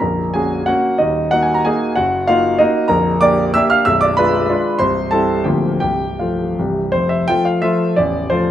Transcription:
0.00 A#0 A#1 A#4 A#5
0.34 A#3 C#4 F#4 G#4 G#5
0.66 A#3 C#4 F#4 F#5
0.98 D#1 D#2 D#4 D#5
1.31 A#3 D#4 F#4 F#5
1.42 G#5
1.54 A#5
1.65 A#3 D#4 F#4 G#4 G#5
1.95 F#1 F#2 F#4 F#5
2.27 A#3 D#4 F4 F#4 F5
2.58 A#3 D#4 F#4 D#5
2.88 A#0 A#1 A#4 A#5
3.21 A#3 D4 G4 D5 D6
3.54 A#3 D4 G4 E5 E6
3.70 F5 F6
3.85 B0 B1 E5 E6
4.01 D5 D6
4.17 G#3 D4 F4 B4 B5
4.49 G#3 D4 F4
4.79 C1 C2 C5 C6
5.11 G3 C4 E4 A4 A5
5.44 D1 D2 F3 A#3 F4 G4 G5
5.80 C1 C2 G4 G5
6.19 F3 A3 F4 F5
6.59 C1 C2 E3 G3 G4
6.92 F1 F2 C5
7.09 E5
7.28 F3 A3 F4 G5
7.45 F5
7.62 F3 A3 F4 E5
7.96 A0 A1 D5
8.30 F3 A3 F4 C5

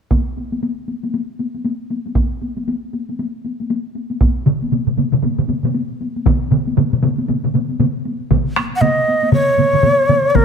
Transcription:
0.11 taiko, taiko high
0.37 taiko high
0.52 taiko high
0.63 taiko high
0.88 taiko high
1.03 taiko high
1.14 taiko high
1.39 taiko high
1.54 taiko high
1.64 taiko high
1.90 taiko high
2.06 taiko high
2.15 taiko, taiko high
2.42 taiko high
2.57 taiko high
2.68 taiko high
2.93 taiko high
3.09 taiko high
3.19 taiko high
3.45 taiko high
3.60 taiko high
3.70 taiko high
3.95 taiko high
4.11 taiko high
4.21 taiko, taiko high
4.46 taiko low-mid, taiko mid
4.62 taiko high
4.72 taiko low-mid, taiko mid, taiko high
4.87 taiko low-mid, taiko mid
4.97 taiko low-mid, taiko mid, taiko high
5.12 taiko low-mid, taiko mid
5.23 taiko low-mid, taiko mid, taiko high
5.38 taiko low-mid, taiko mid
5.49 taiko low-mid, taiko mid, taiko high
5.64 taiko low-mid, taiko mid, taiko high
5.75 taiko high
6.01 taiko high
6.16 taiko high
6.26 taiko, taiko low-mid, taiko mid, taiko high
6.51 taiko low-mid, taiko mid, taiko high
6.67 taiko high
6.77 taiko low-mid, taiko mid, taiko high
6.93 taiko low-mid, taiko mid
7.03 taiko low-mid, taiko mid, taiko high
7.18 taiko high
7.28 taiko low-mid, taiko mid, taiko high
7.44 taiko low-mid, taiko mid
7.54 taiko low-mid, taiko mid, taiko high
7.69 taiko high
7.80 taiko low-mid, taiko mid, taiko high
8.05 taiko high
8.31 taiko, taiko low-mid, taiko mid, taiko high
8.46 taiko high
8.56 taiko rim, taiko high
8.72 taiko high
8.76 F#5
8.81 D#5, taiko low-mid, taiko mid, taiko high
8.97 taiko high
9.08 taiko high
9.23 taiko high
9.32 C#5, taiko low-mid, taiko mid, taiko high
9.48 taiko high
9.58 taiko low-mid, taiko mid, taiko high
9.73 taiko low-mid, taiko mid, taiko high
9.83 taiko low-mid, taiko mid, taiko high
9.99 taiko high
10.09 taiko low-mid, taiko mid, taiko high
10.26 taiko high
10.30 C#5
10.35 A#4, taiko, taiko low-mid, taiko mid, taiko high

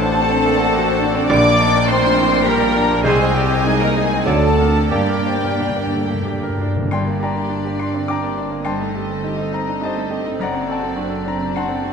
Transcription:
Already playing: A1 A3 D4 A4 C5 D5 F#5 A5
0.02 C5
0.16 C4 D4
0.31 C4
0.45 A#3
0.59 C4
0.75 F#4
0.88 C5
1.03 D4
1.15 C4
1.29 A#1 G3 A#3 D4 A#4 D5 G5 D6
1.45 D5
1.60 D#5
1.75 D5
1.85 A3 C4 C5 C6
1.90 D4
2.04 A#2
2.18 A2
2.32 D4
2.44 G3 A#3 G4 A#4 A#5
2.60 D5
2.75 D4
2.90 A#2
3.03 C2 G#3 C4 G#4 C5 D#5 G#5
3.22 C5
3.34 G3 G4 D5 G5
3.52 C5
3.63 G#3 D#4 G#4 G#5
3.78 A#3 C4 A#5
3.82 A#4
3.94 G#3 A#3 G#4 G#5
4.14 C4
4.25 D2 F#3 A3 D4 A4 D5 F#5 A5
4.43 A4
4.57 C4 A#4
4.77 A4
4.89 G2 G3 A#3 G4 D5 G5
4.94 G2
5.09 G2 A#4
5.19 G2
5.27 G2 C5
5.35 G2
5.44 G2 A#4
5.52 G2
5.60 G2 D4
5.69 G2
5.75 G2 A#3
5.87 G2
5.93 G2 A3
6.05 G2 A#3
6.14 G2
6.22 G2 G4
6.32 G2
6.41 G2 A#4
6.49 G2
6.57 G2 D4
6.67 G2
6.76 G2 A#3
6.83 G2
6.91 G1 G2 G3 D4 D5 G5 C6
7.06 A#3
7.20 D4 G4 D5 G5 A#5
7.35 A#3 G4
7.50 D4
7.64 A#3 G4
7.79 G3 D4 C6
7.94 A#3 C4
8.08 D4 G5 A#5 D6
8.23 A#3 G4
8.37 D4
8.51 A#3
8.65 G2 C4 D#5 G5 A5 C6
8.80 A3 D#4
8.95 G4 A4
9.10 A3 A4
9.24 D#4 G4
9.38 D#4 A4
9.52 C4 D#4 A#5
9.67 D4 D#4
9.81 D#4 G4 C5 A5
9.85 D#5
9.95 A3 A4
10.11 D#4 G4
10.25 A3 D#4
10.39 F#1 F#2 C4 D5 A#5
10.43 F#5
10.53 C4 D4
10.67 F#4 A4
10.72 D5 F#5 A5
10.82 C4 A4
10.96 D4 F#4
11.10 D4 A4
11.24 C4 D4 A#5
11.38 C4 D4
11.54 D4 F#4 F#5 A5 C6
11.68 C4 A4
11.82 D4 F#4

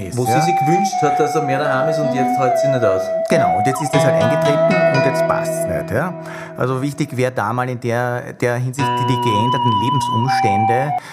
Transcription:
0.25 G5
0.91 F#5
1.63 E5
2.15 F#5
2.56 E5
2.80 E5
3.29 E5
3.48 F#5
3.72 C6 E6
3.79 B5
3.83 G5
3.89 E5 F#5
3.93 E3
4.21 B3
4.45 E4
4.71 F#4
4.94 B4
8.79 B2 B5
10.27 G5
10.88 F#5

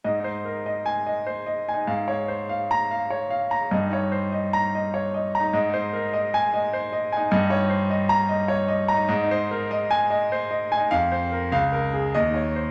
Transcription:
0.04 G#2 D#5
0.20 D#4
0.24 C5
0.45 A#4
0.66 D#5
0.86 G#5
1.06 D#5
1.27 C5
1.46 D#5
1.69 G#5
1.74 D#4
1.87 G#2 F5
2.08 C#5
2.28 C5
2.49 F5
2.71 A#5
2.91 F5
3.10 C#5
3.30 F5
3.51 A#5
3.71 G2 D#5
3.86 D#4
3.93 C#5
4.12 C5
4.32 D#5
4.53 A#5
4.75 D#5
4.94 C#5
5.14 D#5
5.35 A#5
5.40 D#4
5.53 G#2 D#5
5.69 D#4
5.74 C5
5.93 A#4
6.13 D#5
6.34 G#5
6.54 D#5
6.73 C5
6.93 D#5
7.12 G#5
7.17 D#4
7.31 G2 D#5
7.46 D#4
7.50 C#5
7.70 C5
7.90 D#5
8.09 A#5
8.29 D#5
8.48 C#5
8.68 D#5
8.88 A#5
8.94 D#4
9.08 G#2 D#5
9.24 D#4
9.31 C5
9.51 A#4
9.71 D#5
9.91 G#5
10.10 D#5
10.32 C5
10.51 D#5
10.72 G#5
10.77 D#4
10.91 F2 F5
11.12 C5
11.32 A#4
11.52 C#2 F5
11.72 A#4
11.93 G#4
12.14 D#2 D#5
12.30 D#4
12.34 C#5
12.56 C5

